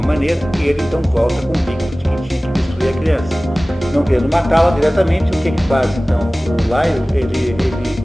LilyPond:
<<
  \new Staff \with { instrumentName = "Tine electric piano" } { \time 4/4 \key f \minor \tempo 4 = 119 <aes c' f' c''>16 r8 <aes c' f' c''>16 r8 <aes c' f' c''>16 r8 <aes c' f' c''>4 <aes c' f' c''>16 r8 | <aes c' f' c''>16 r8 <aes c' f' c''>16 r8 <aes c' f' c''>16 r8 <aes c' f' c''>16 <aes c' f' f''>8 r16 <aes c' f' c''>16 <aes c' f' f''>8 | <g, g bes ees' bes'>16 r8 <g, g bes ees' bes'>16 r8 <g, g bes ees' bes'>16 r8 <g, g bes ees' bes'>4 <g, g bes ees' bes'>16 r8 | <g, g bes ees' bes'>16 r8 <g, g bes ees' bes'>16 r8 <g, g bes ees' bes'>16 r8 <g, g bes ees' bes'>4 <g, g bes ees' bes'>16 r8 | }
  \new Staff \with { instrumentName = "Synth arpeggio sound" } { \time 4/4 \key f \minor aes16 c'16 f'16 c'16 aes16 c'16 f'16 c'16 aes16 c'16 f'16 c'16 aes16 c'16 f'16 c'16 | aes16 c'16 f'16 c'16 aes16 c'16 f'16 c'16 aes16 c'16 f'16 c'16 aes16 c'16 f'16 c'16 | g16 bes16 ees'16 bes16 g16 bes16 ees'16 bes16 g16 bes16 ees'16 bes16 g16 bes16 ees'16 bes16 | g16 bes16 ees'16 bes16 g16 bes16 ees'16 bes16 g16 bes16 ees'16 bes16 g16 bes16 ees'16 bes16 | }
  \new Staff \with { instrumentName = "Picked electric bass" } { \clef bass \time 4/4 \key f \minor f,,16 f,,16 f,,16 f,,16 f,16 f,,16 f,,16 c,16 c,16 c,16 c,16 c,16 f,,16 f,,16 f,,16 f,,16 | c,16 c,16 c,16 c,16 f,,16 f,,16 f,,16 f,,16 ees,16 ees,16 ees,16 ees,16 f,,16 f,,16 f,,16 f,,16 | g,,16 g,,16 g,,16 g,,16 g,16 g,,16 g,,16 ees,16 ees,16 ees,16 ees,16 ees,16 g,,16 g,,16 g,,16 g,,16 | ees,16 ees,16 ees,16 ees,16 g,,16 g,,16 g,,16 g,,16 f,,16 f,,16 f,,16 f,,16 g,,16 g,,16 g,,16 g,,16 | }
  \new DrumStaff \with { instrumentName = "Drums" } \drummode { \time 4/4 <hh bd>16 hh16 hho16 hh16 <hh bd sn>16 hh16 hho16 hh16 <hh bd>16 <hh bd>16 hho16 hh16 <hh bd sn>16 hh16 hho16 hh16 | <hh bd>16 hh16 hho16 hh16 <hh bd sn>16 hh16 <hho sn>16 hh16 <hh bd>16 hh16 hho16 hh16 <hh bd sn>16 hh16 hho16 hh16 | <hh bd>16 hh16 hho16 hh16 <hh bd sn>16 hh16 hho16 hh16 <hh bd>16 <hh bd>16 hho16 hh16 <hh bd sn>16 hh16 hho16 hh16 | <hh bd>16 hh16 hho16 hh16 <hh bd sn>16 hh16 <hho sn>16 hh16 <hh bd>16 hh16 hho16 hh16 <hh bd sn>16 hh16 hho16 hh16 | }
>>